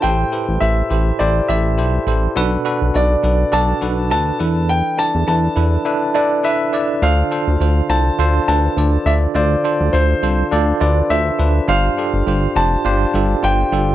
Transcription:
X:1
M:4/4
L:1/16
Q:"Swing 16ths" 1/4=103
K:Ddor
V:1 name="Grand piano"
g4 e4 d2 e4 z2 | z4 d4 a4 a4 | g2 a2 a6 d2 e4 | f6 a4 a4 e2 |
d4 c6 d2 e4 | f6 a6 g4 |]
V:2 name="Tine electric piano"
[EGAc]2 [EGAB]2 [EGAc]2 [EGAc]2 [EGAc]2 [EGAd]2 [EGAc]2 [EGAc]2 | [D^FAB]2 [DFAB]2 [DFAd]2 [DFAB]2 [DFAd]2 [DFAB]2 [DFAB]2 [DEAB]2- | [DEAB]2 [DEAd]2 [DEAB]2 [DEAB]2 [DEAB]2 [DEAB]2 [DEAB]2 [DEAd]2 | [DFAc]2 [DFAc]2 [DFAc]2 [DFAc]2 [DFAc]2 [DFAB]2 [DFAd]2 [DFAd]2 |
[DFAc]2 [DFAc]2 [DFAc]2 [DFAc]2 [DFAd]2 [DFAB]2 [DFAc]2 [DFAB]2 | [DFGc]2 [DFGA]2 [DFGc]2 [DFGc]2 [DFGc]2 [DFGA]2 [DFGc]2 [DFGA]2 |]
V:3 name="Tine electric piano" clef=bass
A,,6 z8 z2 | B,,6 z8 E,2- | E,4 z12 | D,6 z8 z2 |
D,6 z8 z2 | G,,6 z8 z2 |]
V:4 name="Analog synth bass" clef=bass
A,,,2 z A,,, A,,,2 A,,,2 A,,,2 A,,,2 B,,,2 A,,,2 | B,,,2 z B,,, B,,,2 B,,,2 B,,,2 B,,,2 D,,2 E,,2- | E,,2 z E,, E,,2 E,,2 z8 | D,,2 z D,, D,,2 C,,2 D,,2 D,,2 D,,2 D,,2 |
D,,2 z D,, D,,2 C,,2 D,,2 D,,2 D,,2 D,,2 | G,,,2 z G,,, G,,,2 F,,,2 G,,,2 G,,,2 G,,,2 G,,,2 |]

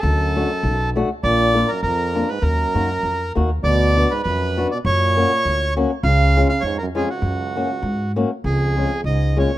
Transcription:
X:1
M:2/4
L:1/16
Q:"Swing" 1/4=100
K:F#
V:1 name="Accordion"
=A6 z2 | =d3 A A3 B | A6 z2 | =d3 B B3 d |
c6 z2 | e3 e c A G F- | F6 z2 | [K:Db] A4 e2 d2 |]
V:2 name="Steel-string acoustic guitar"
z2 [=A,=DF]2 z2 [A,DF]2 | z2 [A,=DE]2 z2 [A,DE]2 | z2 [A,DF]2 z2 [A,DF]2 | z2 [B,=DF]2 z2 [B,DF]2 |
z2 [A,CF]2 z2 [A,CF]2 | z2 [G,CE]2 z2 [G,CE]2 | z2 [A,CF]2 z2 [A,CF]2 | [K:Db] z2 [A,DF]2 z2 [A,DF]2 |]
V:3 name="Euphonium" clef=bass
F,,6 z2 | A,,3 F,, E,,3 G,, | F,,6 z2 | B,,3 G,, F,,3 B,, |
A,,6 z2 | C,3 C, G,, F,, E,, C,,- | C,,6 z2 | [K:Db] F,,4 A,,2 B,,2 |]
V:4 name="Upright bass" clef=bass
=D,,4 B,,,4 | A,,,4 E,,4 | D,,2 F,,2 E,,2 D,,2 | =D,,4 E,,4 |
F,,4 =D,,4 | C,,4 E,,4 | F,,4 G,,4 | [K:Db] D,,4 D,,4 |]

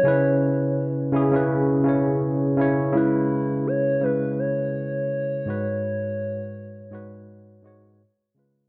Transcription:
X:1
M:4/4
L:1/16
Q:"Swing 16ths" 1/4=83
K:C#m
V:1 name="Soft synth lead"
c4 z12 | E4 c2 B2 c8- | c12 z4 |]
V:2 name="Tine electric piano"
[C,CEB]4- [C,CEB] z [C,CEG] [C,CEB]3 [C,CEc]4 [C,CEc]2 | [C,G,EB]4- [C,G,EB] z [C,G,EB]6- [C,G,EB] z [G,,G,FB]2- | [G,,G,FB]4- [G,,G,FB] z [G,,G,FB]4 [G,,G,Fc]2 z2 [C,G,^EB]2 |]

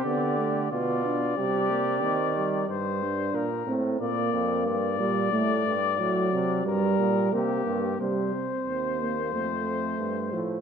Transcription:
X:1
M:4/4
L:1/8
Q:1/4=91
K:Cm
V:1 name="Cornet"
d2 d6 | c2 B z d2 d2- | d4 B2 G2 | c8 |]
V:2 name="Trumpet"
G2 F2 G4 | z8 | z8 | z8 |]
V:3 name="Euphonium"
=B, =A, B, D G, _B, C G, | G, D2 C B,3 G, | =A, z ^F,2 G,2 B,2 | G, C2 B, =A,3 F, |]
V:4 name="Bass trombone" clef=bass
D,2 =B,,2 C,2 E,2 | G,,2 B,, =A,, B,, F,, G,, B,, | =A,, G,, A,, C, G,, B,, C, G,, | C,2 E,,2 F,,2 G,, =A,, |]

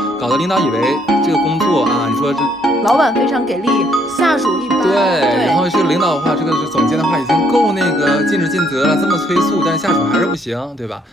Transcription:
X:1
M:4/4
L:1/8
Q:1/4=116
K:Abmix
V:1 name="Synth bell"
e' c' c' b a a c' d'- | d' b a a3 d' e'- | e' c' c' b a a c' e'- | e' d' d' b a a g' a'- |
a' f' f' e' d' d' e' f' |]
V:2 name="Analog polysynth"
[A,DEA] z [A,DEG]2 [A,DEF]2 [A,DEA] [B,DFA]- | [B,DFA] z [B,DFB]2 [B,DFA]2 [B,DFA]2 | [CEFA]2 [CEFA]2 [CEFA]2 [CEFA]2 | [B,DEG]2 [B,DEG]2 [B,DEG]2 [B,DEG] [A,DEA]- |
[A,DEA] z [A,DEG]2 [A,DEA]2 [A,DEF] [B,DFA] |]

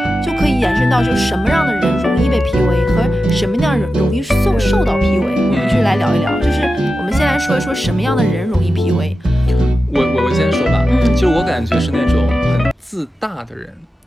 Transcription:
X:1
M:4/4
L:1/16
Q:"Swing" 1/4=170
K:D
V:1 name="Pedal steel guitar"
f2 g4 a4 g6 | f4 e2 d2 c4 B4- | B12 z4 | d2 B4 c4 d4 e2- |
e2 d4 ^e2 g2 ^g2 =g4 | f8 z8 | z16 | d2 B2 c2 d2 e2 d4 f2- |
f2 z2 e2 d4 d3- d/2 _e/2 =e2 |]
V:2 name="Upright piano"
z16 | z6 [A,B,DFA]2 z8 | z12 [A,B,DFA]2 z2 | z12 [G,B,DEG]2 z2 |
z6 [^G,B,D^E^G]2 z8 | z6 [A,B,DFA]2 z2 [A,B,DFA]6 | z2 [A,=CEFA]2 z6 [B,C^DFA]2 z4 | z6 [B,DEGB]2 z8 |
z6 [B,DEGB]2 z8 |]
V:3 name="Hollow-body jazz guitar"
D2 E4 E4 E6 | D4 B,2 B,2 A,4 F,4- | F,12 z4 | B,2 G,4 G,4 B,4 B,2- |
B,2 B,4 D2 D2 ^E2 D4 | D8 z8 | z16 | B,2 G,2 G,2 B,2 B,2 B,4 D2- |
D2 z2 B,2 B,4 B,3- B,/2 B,/2 C2 |]
V:4 name="Steel-string acoustic guitar"
[G,B,EG]2 z2 [G,B,EG] z3 [G,B,EG]2 z2 [G,B,EG] z3 | [D,F,A,DFB]2 z2 [D,F,A,DFB] z3 [D,F,A,DFB]2 z2 [D,F,A,DFB] z3 | [E,G,=CEA]2 z2 [E,G,CEA] z3 [D,F,A,DFB]2 z2 [D,F,A,DFB] z3 | [G,B,EG]2 z2 [G,B,EG] z3 [G,B,EG]2 z2 [G,B,EG] z3 |
[D,^G,B,^E^G]2 z2 [D,G,B,EG] z3 [D,G,B,EG]2 z2 [D,G,B,EG] z3 | [D,F,A,DFB]2 z2 [D,F,A,DFB] z3 [D,F,A,DFB]2 z2 [D,F,A,DFB] z3 | [=C,E,A,EF]2 z2 [C,E,A,EF] z3 [B,,F,A,^DF]2 z2 [B,,F,A,DF] z3 | [E,B,DG]2 z2 [E,B,DG] z3 [E,B,DG]2 z2 [E,B,DG] z3 |
[E,B,DG]2 z2 [E,B,DG] z3 [E,B,DG]2 z2 [E,B,DG] z3 |]
V:5 name="Upright bass" clef=bass
G,,,4 A,,,4 B,,,4 C,,4 | D,,8 C,,4 B,,,4 | A,,,8 D,,8 | G,,,8 D,,8 |
^G,,,8 D,,8 | D,,8 A,,,8 | F,,8 B,,,8 | E,,8 B,,,8 |
E,,8 C,,4 B,,,4 |]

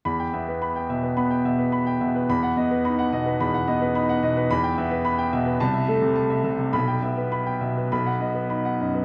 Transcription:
X:1
M:4/4
L:1/16
Q:1/4=107
K:Em
V:1 name="Grand piano"
z g e B b g e B b g e B b g e B | z f ^d B b f d B b f d B b f d B | z g e B b g e B z e A C, a e A C, | z g e B b g e B z f ^d B b f d B |]
V:2 name="Grand piano"
[E,,b]2 B,4 B,,2 B,2 B,,4 B,,2 | [E,,b]2 B,2 ^D2 B,,2 E,,2 B,2 D2 B,,2 | [E,,b]2 B,4 B,,2 [C,,a]2 A,4 C,2 | [B,,,b]2 B,4 B,,2 [B,,,b]2 B,2 ^D2 F,,2 |]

